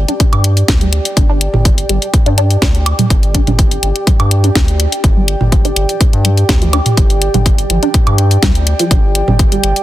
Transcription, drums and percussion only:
0.08 closed hi-hat
0.20 kick, closed hi-hat
0.33 closed hi-hat, low woodblock
0.44 closed hi-hat
0.57 closed hi-hat
0.68 kick, snare, closed hi-hat
0.81 closed hi-hat
0.93 closed hi-hat
1.05 closed hi-hat
1.17 kick, closed hi-hat
1.41 closed hi-hat
1.54 mid tom
1.65 kick, closed hi-hat
1.78 closed hi-hat
1.89 closed hi-hat
2.02 closed hi-hat
2.14 kick, closed hi-hat
2.26 closed hi-hat
2.38 closed hi-hat
2.50 closed hi-hat
2.62 kick, snare, closed hi-hat
2.75 closed hi-hat
2.86 closed hi-hat, low woodblock
2.99 closed hi-hat, mid tom
3.10 kick, closed hi-hat
3.23 closed hi-hat
3.35 kick, closed hi-hat
3.47 closed hi-hat, mid tom
3.59 kick, closed hi-hat
3.71 closed hi-hat
3.83 closed hi-hat
3.96 closed hi-hat
4.07 kick, closed hi-hat
4.20 closed hi-hat, low woodblock
4.31 closed hi-hat
4.44 closed hi-hat
4.55 kick, snare, closed hi-hat
4.68 closed hi-hat
4.80 closed hi-hat
4.92 closed hi-hat
5.04 kick, closed hi-hat
5.28 closed hi-hat
5.41 mid tom
5.52 kick, closed hi-hat
5.65 closed hi-hat
5.76 closed hi-hat
5.89 closed hi-hat
6.01 kick, closed hi-hat
6.13 closed hi-hat
6.25 closed hi-hat
6.37 closed hi-hat
6.49 kick, snare, closed hi-hat
6.62 closed hi-hat
6.73 closed hi-hat, low woodblock
6.86 closed hi-hat, mid tom
6.97 kick, closed hi-hat
7.10 closed hi-hat
7.22 closed hi-hat
7.34 closed hi-hat, mid tom
7.46 kick, closed hi-hat
7.58 closed hi-hat
7.70 closed hi-hat
7.83 closed hi-hat
7.94 kick, closed hi-hat
8.07 closed hi-hat, low woodblock
8.18 closed hi-hat
8.31 closed hi-hat
8.43 kick, snare, closed hi-hat
8.55 closed hi-hat
8.67 closed hi-hat
8.79 closed hi-hat
8.91 kick, closed hi-hat
9.15 closed hi-hat
9.28 mid tom
9.39 kick, closed hi-hat
9.52 closed hi-hat
9.64 closed hi-hat
9.76 closed hi-hat

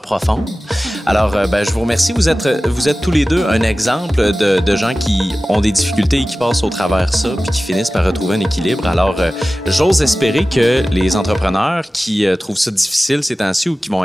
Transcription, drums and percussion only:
0.22 kick, tambourine
0.36 mid tom
0.47 tambourine
0.60 tambourine
0.70 kick, cross-stick, tambourine
0.85 mid tom
0.94 tambourine
1.09 tambourine, percussion blips
1.19 kick
1.33 cross-stick
1.44 tambourine
1.57 tambourine
1.67 kick, cross-stick
1.92 tambourine, percussion blips
2.05 tambourine
2.16 kick, tambourine
2.30 mid tom
2.40 tambourine
2.54 tambourine
2.64 kick, cross-stick, tambourine
2.78 mid tom
2.88 tambourine
3.02 tambourine, percussion blips
3.12 kick, tambourine, percussion blips
3.27 kick, cross-stick
3.37 mid tom, tambourine
3.51 tambourine
3.61 kick, cross-stick, tambourine
3.85 tambourine, percussion blips
3.99 tambourine
4.09 kick, tambourine
4.23 mid tom
4.33 tambourine
4.48 tambourine
4.58 kick, cross-stick, tambourine
4.72 mid tom
4.82 tambourine
4.96 tambourine, percussion blips
5.06 kick, tambourine
5.20 cross-stick
5.30 tambourine
5.43 tambourine
5.54 kick, cross-stick, tambourine
5.79 tambourine, percussion blips
5.93 tambourine
6.03 kick, tambourine
6.17 mid tom
6.27 tambourine
6.41 tambourine
6.50 kick, cross-stick, tambourine
6.65 mid tom
6.75 tambourine
6.89 tambourine, percussion blips
7.00 kick, tambourine, percussion blips
7.14 kick, cross-stick
7.23 mid tom, tambourine
7.39 tambourine
7.48 kick, cross-stick, tambourine
7.72 tambourine, percussion blips
7.86 tambourine
7.96 kick, tambourine
8.10 mid tom
8.21 tambourine
8.35 tambourine
8.45 kick, cross-stick
8.59 mid tom
8.69 tambourine
8.83 tambourine, percussion blips
8.93 kick, tambourine
9.07 cross-stick
9.17 tambourine
9.31 tambourine
9.42 kick, cross-stick, tambourine
9.66 tambourine, percussion blips
9.80 tambourine
9.90 kick, tambourine
10.04 mid tom
10.14 tambourine
10.28 tambourine
10.38 kick, cross-stick, tambourine
10.52 mid tom
10.62 tambourine
10.77 tambourine, percussion blips
10.87 kick, percussion blips
11.01 kick, cross-stick
11.11 mid tom, tambourine
11.25 tambourine
11.35 kick, cross-stick, tambourine

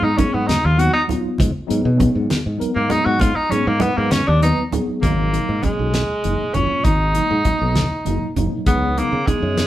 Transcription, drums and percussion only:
0.18 kick, closed hi-hat, low conga
0.49 snare, closed hi-hat, high conga
0.79 closed hi-hat
1.09 closed hi-hat, low conga
1.38 kick, closed hi-hat, high conga
1.70 closed hi-hat
2.00 kick, closed hi-hat, low conga
2.30 snare, closed hi-hat, high conga
2.61 closed hi-hat, low conga
2.90 closed hi-hat, low conga
3.20 kick, closed hi-hat, high conga
3.52 closed hi-hat
3.80 closed hi-hat, low conga
4.11 snare, closed hi-hat, high conga
4.42 closed hi-hat
4.57 low conga
4.72 closed hi-hat, low conga
5.02 kick, closed hi-hat, high conga, low conga
5.34 closed hi-hat
5.48 low conga
5.63 kick, closed hi-hat, low conga
5.94 snare, closed hi-hat, high conga
6.09 low conga
6.24 closed hi-hat
6.54 closed hi-hat, low conga
6.84 kick, closed hi-hat, high conga, low conga
7.15 closed hi-hat
7.31 low conga
7.45 kick, closed hi-hat, low conga
7.75 snare, closed hi-hat, high conga
7.92 low conga
8.06 closed hi-hat
8.36 closed hi-hat, low conga
8.66 kick, closed hi-hat, high conga, low conga
8.98 closed hi-hat
9.12 low conga
9.27 kick, closed hi-hat, low conga
9.57 snare, closed hi-hat, high conga

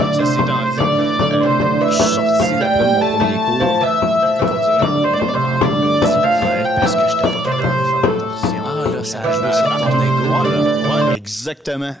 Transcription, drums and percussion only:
0.20 frame drum
0.39 frame drum
0.80 frame drum
1.19 frame drum
1.40 frame drum
1.60 frame drum
2.00 frame drum
2.40 frame drum
2.60 frame drum
2.80 frame drum
3.21 frame drum
3.42 frame drum
3.61 frame drum
4.02 frame drum
4.21 frame drum
4.42 frame drum
4.82 frame drum
5.02 frame drum
5.22 frame drum
5.61 frame drum
6.02 frame drum
6.22 frame drum
6.42 frame drum
6.82 frame drum
7.23 frame drum
7.45 frame drum
7.64 frame drum
8.03 frame drum
8.24 frame drum
8.43 frame drum
8.65 frame drum
8.85 frame drum
9.05 frame drum

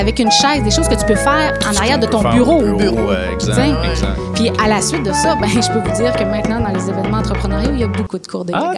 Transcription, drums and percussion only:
0.10 high conga, claves
0.25 high conga
0.40 high conga
0.55 high conga, claves
0.70 high conga
0.86 high conga
1.00 high conga
1.15 high conga, claves
1.30 high conga
1.46 high conga
1.61 high conga, claves
1.75 high conga
1.91 high conga
2.06 high conga
2.21 high conga, claves
2.36 high conga
2.51 high conga, claves
2.67 high conga
2.82 high conga
2.97 high conga, claves
3.13 high conga
3.28 high conga
3.43 high conga
3.58 high conga, claves
3.73 high conga
3.88 high conga
4.03 high conga, claves
4.18 high conga
4.33 high conga
4.48 high conga
4.63 high conga, claves
4.79 high conga
4.94 high bongo, high conga, claves
5.09 high bongo, high conga
5.24 high bongo, high conga
5.40 high bongo, high conga, claves
5.54 high bongo, high conga
5.70 high bongo, high conga
5.85 high bongo, low bongo, high conga
6.00 claves
6.15 high bongo, high conga
6.30 high bongo, high conga
6.44 high bongo, high conga, claves
6.60 high bongo, high conga
6.75 high bongo, high conga
6.90 high bongo, high conga
7.04 high bongo, low bongo, high conga, claves
7.20 high conga
7.35 high bongo, high conga, claves
7.50 high bongo, high conga
7.65 high bongo, high conga
7.79 high bongo, high conga, claves
7.94 high bongo, high conga

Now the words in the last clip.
avec une chaise, des choses que tu peux faire en arrière de ton bureau. au bureau, euh, exact? Ouais. exact. Puis à la suite de ça, ben je peux vous dire que maintenant dans les événements entrepreneuriaux, il y a beaucoup de cours de Ah, yoga.